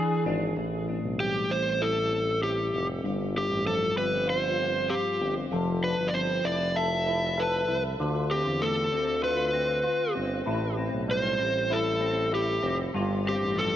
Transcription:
Already playing: clean electric guitar E3 D4 G#4, electric slide guitar G#4
0.26 tuba G#1, clean electric guitar D4
0.56 tuba A1, clean electric guitar A2 E4
0.88 clean electric guitar C4
1.03 tuba B1
1.19 clean electric guitar G3, electric slide guitar G4
1.49 tuba A1, clean electric guitar C4, electric slide guitar C5
1.81 clean electric guitar E4, electric slide guitar A4
2.12 clean electric guitar C4
2.43 clean electric guitar E4, electric slide guitar G4
2.73 tuba F1, clean electric guitar C4
3.03 tuba G1, clean electric guitar G2 F4
3.34 clean electric guitar C4, electric slide guitar G4
3.50 tuba A1
3.65 clean electric guitar F3, electric slide guitar A4
3.96 tuba G1, clean electric guitar C4, electric slide guitar B4
4.27 clean electric guitar F4, electric slide guitar C5
4.58 clean electric guitar C4
4.89 clean electric guitar F4, electric slide guitar G4
5.20 tuba G1, clean electric guitar C4
5.51 tuba F1, clean electric guitar F3 A4
5.83 clean electric guitar D4, electric slide guitar B4
5.98 tuba G1, clean electric guitar E4
6.08 electric slide guitar D5
6.14 clean electric guitar C4, electric slide guitar C5
6.44 tuba F1, clean electric guitar E4, electric slide guitar D5
6.76 clean electric guitar A4, electric slide guitar E5
7.07 clean electric guitar E4
7.37 clean electric guitar A4, electric slide guitar B4
7.68 tuba C2, clean electric guitar E4
7.99 tuba D2, clean electric guitar D3 F4
8.31 clean electric guitar C4, electric slide guitar G4
8.46 tuba E2
8.61 clean electric guitar A3, electric slide guitar A4
8.92 tuba D2, clean electric guitar C4
9.23 clean electric guitar F4, electric slide guitar B4
9.53 clean electric guitar C4
9.84 clean electric guitar F4
10.15 tuba G1, clean electric guitar C4
10.46 tuba A1, clean electric guitar A2 E4
10.77 clean electric guitar C4
10.93 tuba B1
11.08 clean electric guitar G3, electric slide guitar C5
11.39 tuba A1, clean electric guitar C4
11.70 clean electric guitar E4, electric slide guitar A4
12.01 clean electric guitar C4
12.32 clean electric guitar E4, electric slide guitar G4
12.63 tuba F1, clean electric guitar C4
12.94 tuba G1, clean electric guitar G2 F4
13.25 clean electric guitar C4, electric slide guitar G4
13.41 tuba A1
13.56 clean electric guitar F3, electric slide guitar A4

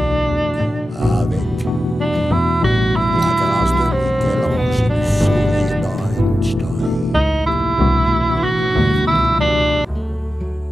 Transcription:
Already playing: double bass B1, tine electric piano B2 E3 A3 D4 F#4, tenor saxophone D4
1.00 double bass A1, tine electric piano B2 E3 A3 D4 F#4
1.65 tine electric piano B2 E3 A3 D4 F#4
2.00 tenor saxophone D4
2.17 double bass E2
2.29 double bass E2, tine electric piano B2 E3 A3 D4 F#4, tenor saxophone E4
2.61 double bass A1, tine electric piano B2 E3 G3 A3 D4, tenor saxophone F#4
2.96 tenor saxophone E4
3.12 tine electric piano B2 E3 A3 D4 F#4
3.58 double bass B1, tine electric piano B2 E3 A3 D4 G4
3.92 tenor saxophone C4
4.23 tine electric piano C3 E3 A3 D4 G4
4.56 double bass A1, tenor saxophone B3
4.75 double bass A1
4.89 tenor saxophone D4
5.07 double bass G#1
5.20 double bass G1, tine electric piano A2 E3 A3 D4 G4
5.27 tine electric piano B2
6.16 double bass F#1, tine electric piano B2 E3 A3 D4 E4
6.81 tine electric piano B2 E3 A3 D4 A4
7.14 double bass C#2, tenor saxophone D#4
7.46 tine electric piano C3 F3 A#3 D#4 G4, tenor saxophone E4
7.78 double bass C2, tine electric piano B2 E3 A3 D4 F#4
8.29 tine electric piano B2 E3 A3 D4 F#4
8.44 tenor saxophone F#4
8.74 double bass D2, tine electric piano B2 E3 G3 A3 D4
9.07 tenor saxophone E4
9.38 tine electric piano B2 E3 A3 D4 F#4, tenor saxophone D4
9.47 tine electric piano G4
9.73 double bass C2

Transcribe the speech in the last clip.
Avec la grâce de Michel-Ange et le sourire d'Einstein. Mhm.